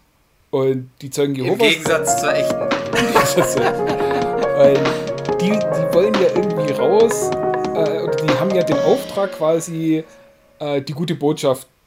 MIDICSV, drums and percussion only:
0, 0, Header, 1, 2, 480
1, 0, Start_track
1, 0, Key_signature, -5, "minor"
1, 0, Tempo, 428571
1, 2082, Time_signature, 4, 2, 24, 8
1, 12352, End_track
2, 0, Start_track
2, 0, Title_t, "Drums"
2, 2081, Note_on_c, 9, 36, 110
2, 2081, Note_on_c, 9, 42, 79
2, 2193, Note_off_c, 9, 36, 0
2, 2193, Note_off_c, 9, 42, 0
2, 2442, Note_on_c, 9, 42, 70
2, 2554, Note_off_c, 9, 42, 0
2, 2802, Note_on_c, 9, 36, 86
2, 2802, Note_on_c, 9, 42, 78
2, 2914, Note_off_c, 9, 36, 0
2, 2914, Note_off_c, 9, 42, 0
2, 3041, Note_on_c, 9, 42, 73
2, 3042, Note_on_c, 9, 38, 121
2, 3046, Note_on_c, 9, 39, 99
2, 3122, Note_off_c, 9, 42, 0
2, 3122, Note_on_c, 9, 42, 68
2, 3154, Note_off_c, 9, 38, 0
2, 3158, Note_off_c, 9, 39, 0
2, 3202, Note_off_c, 9, 42, 0
2, 3202, Note_on_c, 9, 42, 60
2, 3280, Note_off_c, 9, 42, 0
2, 3280, Note_on_c, 9, 42, 51
2, 3281, Note_on_c, 9, 36, 86
2, 3361, Note_off_c, 9, 42, 0
2, 3361, Note_on_c, 9, 42, 45
2, 3393, Note_off_c, 9, 36, 0
2, 3441, Note_off_c, 9, 42, 0
2, 3441, Note_on_c, 9, 42, 44
2, 3553, Note_off_c, 9, 42, 0
2, 3642, Note_on_c, 9, 42, 75
2, 3754, Note_off_c, 9, 42, 0
2, 4001, Note_on_c, 9, 36, 109
2, 4001, Note_on_c, 9, 42, 80
2, 4113, Note_off_c, 9, 36, 0
2, 4113, Note_off_c, 9, 42, 0
2, 4121, Note_on_c, 9, 37, 95
2, 4233, Note_off_c, 9, 37, 0
2, 4361, Note_on_c, 9, 36, 104
2, 4362, Note_on_c, 9, 42, 72
2, 4473, Note_off_c, 9, 36, 0
2, 4474, Note_off_c, 9, 42, 0
2, 4602, Note_on_c, 9, 37, 67
2, 4714, Note_off_c, 9, 37, 0
2, 4721, Note_on_c, 9, 36, 87
2, 4722, Note_on_c, 9, 42, 79
2, 4833, Note_off_c, 9, 36, 0
2, 4834, Note_off_c, 9, 42, 0
2, 4960, Note_on_c, 9, 42, 78
2, 5072, Note_off_c, 9, 42, 0
2, 5202, Note_on_c, 9, 36, 88
2, 5314, Note_off_c, 9, 36, 0
2, 5321, Note_on_c, 9, 38, 71
2, 5324, Note_on_c, 9, 42, 84
2, 5433, Note_off_c, 9, 38, 0
2, 5436, Note_off_c, 9, 42, 0
2, 5440, Note_on_c, 9, 38, 123
2, 5444, Note_on_c, 9, 39, 100
2, 5552, Note_off_c, 9, 38, 0
2, 5556, Note_off_c, 9, 39, 0
2, 5682, Note_on_c, 9, 42, 75
2, 5794, Note_off_c, 9, 42, 0
2, 5802, Note_on_c, 9, 42, 63
2, 5883, Note_off_c, 9, 42, 0
2, 5883, Note_on_c, 9, 42, 62
2, 5922, Note_on_c, 9, 36, 111
2, 5962, Note_off_c, 9, 42, 0
2, 5962, Note_on_c, 9, 42, 60
2, 6034, Note_off_c, 9, 36, 0
2, 6042, Note_off_c, 9, 42, 0
2, 6042, Note_on_c, 9, 42, 62
2, 6122, Note_off_c, 9, 42, 0
2, 6122, Note_on_c, 9, 42, 59
2, 6202, Note_off_c, 9, 42, 0
2, 6202, Note_on_c, 9, 42, 60
2, 6282, Note_off_c, 9, 42, 0
2, 6282, Note_on_c, 9, 42, 71
2, 6394, Note_off_c, 9, 42, 0
2, 6642, Note_on_c, 9, 36, 88
2, 6642, Note_on_c, 9, 42, 80
2, 6754, Note_off_c, 9, 36, 0
2, 6754, Note_off_c, 9, 42, 0
2, 6882, Note_on_c, 9, 38, 122
2, 6882, Note_on_c, 9, 42, 73
2, 6886, Note_on_c, 9, 39, 99
2, 6962, Note_off_c, 9, 42, 0
2, 6962, Note_on_c, 9, 42, 67
2, 6994, Note_off_c, 9, 38, 0
2, 6998, Note_off_c, 9, 39, 0
2, 7042, Note_off_c, 9, 42, 0
2, 7042, Note_on_c, 9, 42, 62
2, 7122, Note_off_c, 9, 42, 0
2, 7122, Note_on_c, 9, 36, 88
2, 7122, Note_on_c, 9, 42, 51
2, 7202, Note_off_c, 9, 42, 0
2, 7202, Note_on_c, 9, 42, 45
2, 7234, Note_off_c, 9, 36, 0
2, 7282, Note_off_c, 9, 42, 0
2, 7282, Note_on_c, 9, 42, 44
2, 7394, Note_off_c, 9, 42, 0
2, 7483, Note_on_c, 9, 42, 76
2, 7595, Note_off_c, 9, 42, 0
2, 7841, Note_on_c, 9, 42, 77
2, 7842, Note_on_c, 9, 36, 112
2, 7953, Note_off_c, 9, 42, 0
2, 7954, Note_off_c, 9, 36, 0
2, 7961, Note_on_c, 9, 37, 96
2, 8073, Note_off_c, 9, 37, 0
2, 8202, Note_on_c, 9, 36, 110
2, 8202, Note_on_c, 9, 42, 73
2, 8314, Note_off_c, 9, 36, 0
2, 8314, Note_off_c, 9, 42, 0
2, 8442, Note_on_c, 9, 37, 68
2, 8554, Note_off_c, 9, 37, 0
2, 8562, Note_on_c, 9, 36, 88
2, 8563, Note_on_c, 9, 42, 80
2, 8674, Note_off_c, 9, 36, 0
2, 8675, Note_off_c, 9, 42, 0
2, 8801, Note_on_c, 9, 42, 74
2, 8913, Note_off_c, 9, 42, 0
2, 9165, Note_on_c, 9, 42, 83
2, 9277, Note_off_c, 9, 42, 0
2, 9281, Note_on_c, 9, 38, 127
2, 9285, Note_on_c, 9, 39, 102
2, 9393, Note_off_c, 9, 38, 0
2, 9397, Note_off_c, 9, 39, 0
2, 9523, Note_on_c, 9, 42, 76
2, 9635, Note_off_c, 9, 42, 0
2, 9643, Note_on_c, 9, 42, 73
2, 9723, Note_off_c, 9, 42, 0
2, 9723, Note_on_c, 9, 42, 59
2, 9762, Note_on_c, 9, 36, 110
2, 9762, Note_on_c, 9, 49, 90
2, 9802, Note_off_c, 9, 42, 0
2, 9802, Note_on_c, 9, 42, 44
2, 9874, Note_off_c, 9, 36, 0
2, 9874, Note_off_c, 9, 49, 0
2, 9914, Note_off_c, 9, 42, 0
2, 12352, End_track
0, 0, End_of_file